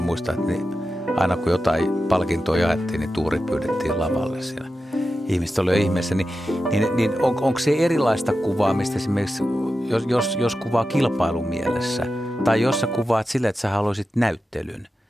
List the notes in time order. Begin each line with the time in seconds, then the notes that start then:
Already playing: B2 D5
0.37 G3 D4 E4
1.08 B3 B4
1.79 G3 D4 E4 G4
2.54 A2 A4
3.31 C4 E4
3.48 C5
3.68 B4
3.89 D5
4.08 C3 C5
4.92 C4 D4
5.70 F2 C5
6.47 A3 C4 F4
6.65 D5
6.83 B4
7.02 C5
7.19 C3 B4
7.94 A3 C4 F4
8.30 A4
8.66 C3 G4
9.40 G3 C4 E4
10.19 G3 D5
10.92 G3 C4 E4 C5
11.66 B2 B4
12.38 G3 D4 E4
12.72 D5